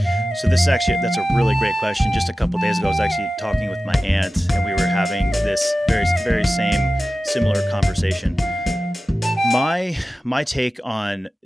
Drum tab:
HH |-------|-------|xxxxxxx|xxxxxxx|
BD |-------|-------|o-o----|o-o----|

HH |xxxxxxx|
BD |o-o----|